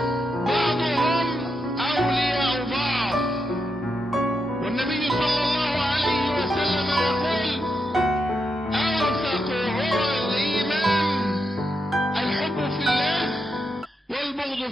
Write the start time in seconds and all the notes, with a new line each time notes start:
Already playing: B1 B2 B4 A#5 B5
0.00 C#4 A#4
0.33 F3
0.46 G#4 G#5
0.66 B2
0.97 C#4 B4 B5
1.32 B3
1.64 C#4
1.97 A#1 F#4 F#5
2.35 C#4
2.74 A#2
3.12 C#4 D5 D6
3.49 F#3
3.82 A#2
4.13 C#4 C#5 C#6
4.49 B3
4.79 C#4
5.10 B1 B4 B5
5.42 B3
5.74 F#2
6.04 B3 A4 A5
6.37 F#3
6.50 G4 G5
6.68 F#2
6.92 C#6
6.97 B3 B4 B5
7.31 A3
7.62 B3
7.95 D2 F#4 F#5
8.29 A3
8.66 A2
9.00 A3 D5 D6
9.32 F#3
9.63 A2
9.91 A3 C#5 C#6
10.23 G3
10.54 A3
10.84 G2 B4 B5
11.20 B3
11.57 D3
11.92 B3 G5 G6
12.25 G3
12.56 D3
12.86 B3 F#5 F#6
13.21 A3
13.52 B3